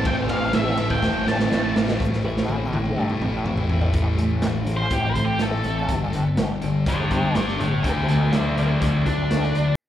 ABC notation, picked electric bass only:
X:1
M:4/4
L:1/8
Q:1/4=123
K:Am
V:1 name="Picked electric bass" clef=bass
A,,, A,,, A,,, A,,, A,,, A,,, A,,, A,,, | A,,, A,,, A,,, A,,, G,, A,,, A,,, A,,, | A,,, A,,, A,,,2 A,,, A,,, A,,, A,,, | G,,, G,,, G,,, G,,, G,,, G,, G,,, G,,, |
D,, D,, D,,2 D,, D,, D,, D,, |]